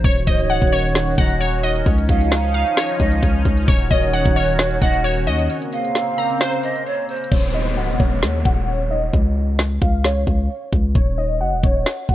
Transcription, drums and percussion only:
0.04 kick, closed hi-hat
0.16 closed hi-hat
0.27 kick, closed hi-hat
0.39 closed hi-hat
0.50 closed hi-hat
0.56 closed hi-hat
0.62 kick, closed hi-hat
0.67 closed hi-hat
0.72 closed hi-hat
0.84 closed hi-hat
0.95 snare, closed hi-hat
1.07 closed hi-hat
1.18 kick, closed hi-hat
1.30 closed hi-hat
1.63 closed hi-hat
1.76 closed hi-hat
1.86 kick, closed hi-hat
1.98 closed hi-hat
2.09 kick, closed hi-hat
2.21 closed hi-hat
2.32 snare, closed hi-hat
2.38 closed hi-hat
2.44 closed hi-hat
2.49 closed hi-hat
2.54 open hi-hat
2.66 closed hi-hat
2.77 snare, closed hi-hat
2.89 closed hi-hat
3.00 kick, closed hi-hat
3.12 closed hi-hat
3.23 kick
3.45 kick, closed hi-hat
3.57 closed hi-hat
3.68 kick, closed hi-hat
3.80 closed hi-hat
3.91 kick, closed hi-hat
4.03 closed hi-hat
4.13 closed hi-hat
4.19 closed hi-hat
4.25 kick, closed hi-hat
4.31 closed hi-hat
4.36 closed hi-hat
4.48 closed hi-hat
4.59 snare, closed hi-hat
4.71 closed hi-hat
4.82 kick, closed hi-hat
4.94 closed hi-hat
5.27 closed hi-hat
5.39 closed hi-hat
5.50 closed hi-hat
5.62 closed hi-hat
5.73 closed hi-hat
5.85 closed hi-hat
5.95 snare, closed hi-hat
6.18 open hi-hat
6.30 closed hi-hat
6.41 snare, closed hi-hat
6.53 closed hi-hat
6.63 closed hi-hat
6.76 closed hi-hat
7.09 closed hi-hat
7.17 closed hi-hat
7.24 closed hi-hat
7.32 kick, crash
8.00 kick
8.23 snare
8.45 kick
9.13 kick
9.59 snare
9.82 kick
10.04 snare
10.27 kick
10.73 kick
10.95 kick
11.63 kick
11.86 snare
12.09 kick

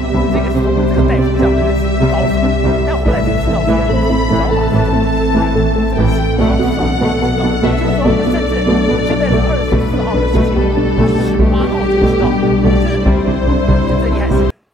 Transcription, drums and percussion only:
3.06 taiko
9.72 taiko
10.35 taiko
10.97 taiko
11.39 taiko
12.02 taiko
13.06 taiko
13.68 taiko
14.30 taiko

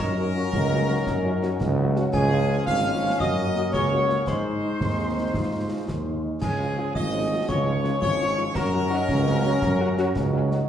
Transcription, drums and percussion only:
0.53 concert bass drum, snare
1.07 concert bass drum, snare
1.42 snare
1.60 concert bass drum, snare
1.96 snare
2.13 concert bass drum, snare, crash
2.67 concert bass drum, snare
3.20 concert bass drum, snare
3.56 snare
3.73 concert bass drum, snare
4.09 snare
4.27 concert bass drum, snare, crash
4.81 concert bass drum, snare
5.34 concert bass drum, snare
5.88 concert bass drum, snare
6.42 concert bass drum, snare, crash
6.95 concert bass drum, snare
7.49 concert bass drum, snare
7.84 snare
8.02 concert bass drum, snare
8.38 snare
8.55 concert bass drum, snare, crash
9.09 concert bass drum, snare
9.62 concert bass drum, snare
9.98 snare
10.16 concert bass drum, snare
10.51 snare

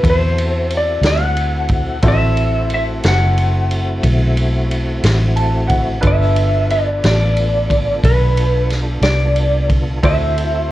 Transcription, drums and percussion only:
0.04 kick, ride
0.38 ride
0.70 ride
1.03 snare, ride
1.37 ride
1.68 kick, ride
2.02 kick, ride
2.37 ride
2.70 ride
3.03 snare, ride
3.37 ride
3.71 ride
4.04 kick, ride
4.37 ride
4.71 ride
5.04 snare, ride
5.37 ride
5.70 kick, ride
6.03 kick, ride
6.36 ride
6.70 ride
7.04 snare, ride
7.37 ride
7.70 kick, ride
8.04 kick, ride
8.37 ride
8.70 snare, ride
9.02 snare, ride
9.36 ride
9.70 kick, ride
10.03 kick, ride
10.38 ride

